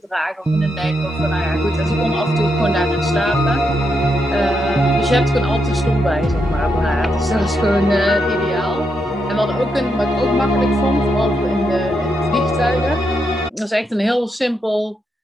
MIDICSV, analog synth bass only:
0, 0, Header, 1, 2, 480
1, 0, Start_track
1, 0, Key_signature, -6, "minor"
1, 0, Tempo, 717703
1, 306, Time_signature, 4, 2, 24, 8
1, 3182, Tempo, 731707
1, 5102, Tempo, 714286
1, 9007, End_track
2, 0, Start_track
2, 0, Title_t, "Analog synth bass"
2, 0, Program_c, 0, 38
2, 307, Note_on_c, 0, 51, 53
2, 453, Note_off_c, 0, 51, 0
2, 557, Note_on_c, 0, 51, 38
2, 700, Note_off_c, 0, 51, 0
2, 796, Note_on_c, 0, 51, 41
2, 939, Note_off_c, 0, 51, 0
2, 1032, Note_on_c, 0, 63, 46
2, 1176, Note_off_c, 0, 63, 0
2, 1272, Note_on_c, 0, 51, 58
2, 1416, Note_off_c, 0, 51, 0
2, 1517, Note_on_c, 0, 51, 35
2, 1658, Note_off_c, 0, 51, 0
2, 1756, Note_on_c, 0, 63, 38
2, 1897, Note_off_c, 0, 63, 0
2, 1989, Note_on_c, 0, 51, 40
2, 2132, Note_off_c, 0, 51, 0
2, 2228, Note_on_c, 0, 49, 56
2, 2370, Note_off_c, 0, 49, 0
2, 2467, Note_on_c, 0, 49, 41
2, 2608, Note_off_c, 0, 49, 0
2, 2698, Note_on_c, 0, 49, 41
2, 2843, Note_off_c, 0, 49, 0
2, 2940, Note_on_c, 0, 61, 45
2, 3085, Note_off_c, 0, 61, 0
2, 3182, Note_on_c, 0, 49, 69
2, 3326, Note_off_c, 0, 49, 0
2, 3418, Note_on_c, 0, 49, 41
2, 3563, Note_off_c, 0, 49, 0
2, 3664, Note_on_c, 0, 61, 41
2, 3809, Note_off_c, 0, 61, 0
2, 3912, Note_on_c, 0, 49, 40
2, 4055, Note_off_c, 0, 49, 0
2, 9007, End_track
0, 0, End_of_file